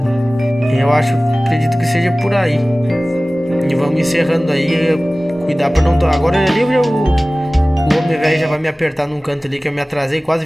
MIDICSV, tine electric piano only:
0, 0, Header, 1, 2, 480
1, 0, Start_track
1, 0, Tempo, 714286
1, 22, Time_signature, 4, 2, 24, 8
1, 5748, End_track
2, 0, Start_track
2, 0, Title_t, "Tine electric piano"
2, 0, Program_c, 0, 4
2, 0, Control_c, 0, 64, 127
2, 0, Note_on_c, 0, 79, 58
2, 19, Note_on_c, 0, 46, 92
2, 24, Note_on_c, 0, 58, 81
2, 30, Control_c, 0, 64, 0
2, 30, Note_on_c, 0, 60, 83
2, 36, Note_on_c, 0, 67, 78
2, 43, Note_on_c, 0, 74, 104
2, 156, Note_off_c, 0, 79, 0
2, 157, Control_c, 0, 64, 127
2, 255, Note_off_c, 0, 46, 0
2, 257, Note_off_c, 0, 58, 0
2, 260, Note_off_c, 0, 60, 0
2, 263, Note_off_c, 0, 67, 0
2, 267, Note_off_c, 0, 74, 0
2, 402, Note_on_c, 0, 46, 79
2, 408, Note_on_c, 0, 58, 74
2, 413, Note_on_c, 0, 60, 79
2, 420, Note_on_c, 0, 67, 71
2, 425, Note_on_c, 0, 74, 93
2, 638, Note_off_c, 0, 46, 0
2, 641, Note_off_c, 0, 58, 0
2, 643, Note_off_c, 0, 60, 0
2, 647, Note_off_c, 0, 67, 0
2, 649, Note_off_c, 0, 74, 0
2, 726, Note_on_c, 0, 46, 70
2, 732, Note_on_c, 0, 58, 62
2, 737, Note_on_c, 0, 60, 60
2, 742, Note_on_c, 0, 67, 68
2, 747, Note_on_c, 0, 77, 78
2, 1379, Note_off_c, 0, 46, 0
2, 1383, Note_off_c, 0, 58, 0
2, 1385, Note_off_c, 0, 60, 0
2, 1387, Note_off_c, 0, 67, 0
2, 1390, Note_off_c, 0, 77, 0
2, 1695, Note_on_c, 0, 46, 74
2, 1701, Note_on_c, 0, 58, 63
2, 1706, Note_on_c, 0, 60, 70
2, 1711, Note_on_c, 0, 67, 70
2, 1719, Note_on_c, 0, 69, 87
2, 1876, Note_off_c, 0, 46, 0
2, 1879, Note_off_c, 0, 58, 0
2, 1881, Note_off_c, 0, 60, 0
2, 1884, Note_off_c, 0, 67, 0
2, 1888, Note_off_c, 0, 69, 0
2, 1940, Note_on_c, 0, 53, 80
2, 1944, Note_on_c, 0, 60, 74
2, 1951, Control_c, 0, 64, 0
2, 1951, Note_on_c, 0, 63, 86
2, 1957, Note_on_c, 0, 67, 82
2, 1959, Note_on_c, 0, 70, 81
2, 1964, Note_on_c, 0, 74, 103
2, 2060, Control_c, 0, 64, 127
2, 2175, Note_off_c, 0, 53, 0
2, 2177, Note_off_c, 0, 60, 0
2, 2181, Note_off_c, 0, 63, 0
2, 2183, Note_off_c, 0, 67, 0
2, 2185, Note_off_c, 0, 70, 0
2, 2187, Note_off_c, 0, 74, 0
2, 2343, Note_on_c, 0, 53, 76
2, 2346, Note_on_c, 0, 60, 76
2, 2353, Note_on_c, 0, 63, 75
2, 2357, Note_on_c, 0, 67, 73
2, 2361, Note_on_c, 0, 70, 69
2, 2366, Note_on_c, 0, 74, 88
2, 2568, Note_off_c, 0, 53, 0
2, 2570, Note_off_c, 0, 60, 0
2, 2573, Note_off_c, 0, 63, 0
2, 2575, Note_off_c, 0, 67, 0
2, 2577, Note_off_c, 0, 70, 0
2, 2580, Note_off_c, 0, 74, 0
2, 2672, Note_on_c, 0, 53, 64
2, 2677, Note_on_c, 0, 60, 63
2, 2680, Note_on_c, 0, 63, 65
2, 2686, Note_on_c, 0, 67, 60
2, 2692, Note_on_c, 0, 70, 61
2, 2695, Note_on_c, 0, 74, 87
2, 2995, Note_off_c, 0, 53, 0
2, 2997, Note_off_c, 0, 60, 0
2, 2999, Note_off_c, 0, 63, 0
2, 3002, Note_off_c, 0, 67, 0
2, 3005, Note_off_c, 0, 70, 0
2, 3006, Note_off_c, 0, 74, 0
2, 3139, Note_on_c, 0, 53, 73
2, 3143, Note_on_c, 0, 60, 64
2, 3149, Note_on_c, 0, 63, 69
2, 3152, Note_on_c, 0, 67, 75
2, 3158, Note_on_c, 0, 70, 66
2, 3162, Note_on_c, 0, 74, 80
2, 3387, Note_off_c, 0, 67, 0
2, 3390, Note_off_c, 0, 70, 0
2, 3392, Note_off_c, 0, 74, 0
2, 3397, Note_on_c, 0, 72, 60
2, 3400, Note_on_c, 0, 67, 51
2, 3534, Note_off_c, 0, 72, 0
2, 3535, Note_off_c, 0, 67, 0
2, 3551, Note_on_c, 0, 75, 64
2, 3556, Note_on_c, 0, 70, 60
2, 3609, Note_off_c, 0, 53, 0
2, 3611, Note_off_c, 0, 60, 0
2, 3614, Note_off_c, 0, 63, 0
2, 3626, Note_off_c, 0, 75, 0
2, 3629, Note_off_c, 0, 70, 0
2, 3643, Note_on_c, 0, 74, 61
2, 3648, Note_on_c, 0, 69, 59
2, 3777, Note_off_c, 0, 74, 0
2, 3780, Note_off_c, 0, 69, 0
2, 3783, Note_on_c, 0, 77, 57
2, 3786, Note_on_c, 0, 72, 52
2, 3864, Note_on_c, 0, 50, 103
2, 3870, Control_c, 0, 64, 0
2, 3870, Note_on_c, 0, 60, 100
2, 3874, Note_on_c, 0, 65, 96
2, 3882, Note_on_c, 0, 69, 101
2, 3887, Note_on_c, 0, 74, 107
2, 4005, Control_c, 0, 64, 127
2, 4006, Note_off_c, 0, 77, 0
2, 4008, Note_off_c, 0, 72, 0
2, 4331, Note_off_c, 0, 50, 0
2, 4334, Note_off_c, 0, 60, 0
2, 4336, Note_off_c, 0, 65, 0
2, 4340, Note_off_c, 0, 69, 0
2, 4343, Note_off_c, 0, 74, 0
2, 4591, Note_on_c, 0, 50, 72
2, 4597, Note_on_c, 0, 60, 68
2, 4602, Note_on_c, 0, 65, 71
2, 4609, Note_on_c, 0, 69, 62
2, 4612, Note_on_c, 0, 74, 87
2, 4684, Note_off_c, 0, 50, 0
2, 4687, Note_off_c, 0, 60, 0
2, 4690, Note_off_c, 0, 65, 0
2, 4693, Note_off_c, 0, 69, 0
2, 4695, Note_off_c, 0, 74, 0
2, 4723, Note_on_c, 0, 50, 64
2, 4727, Note_on_c, 0, 60, 58
2, 4735, Note_on_c, 0, 65, 66
2, 4739, Note_on_c, 0, 69, 65
2, 4745, Note_on_c, 0, 72, 68
2, 4958, Note_off_c, 0, 50, 0
2, 4960, Note_off_c, 0, 60, 0
2, 4964, Note_off_c, 0, 65, 0
2, 4966, Note_off_c, 0, 69, 0
2, 4969, Note_off_c, 0, 72, 0
2, 5070, Note_on_c, 0, 50, 69
2, 5076, Note_on_c, 0, 60, 63
2, 5082, Note_on_c, 0, 65, 57
2, 5088, Note_on_c, 0, 69, 61
2, 5093, Note_on_c, 0, 74, 76
2, 5534, Note_off_c, 0, 50, 0
2, 5538, Note_off_c, 0, 60, 0
2, 5540, Note_off_c, 0, 65, 0
2, 5543, Note_off_c, 0, 69, 0
2, 5546, Note_off_c, 0, 74, 0
2, 5748, End_track
0, 0, End_of_file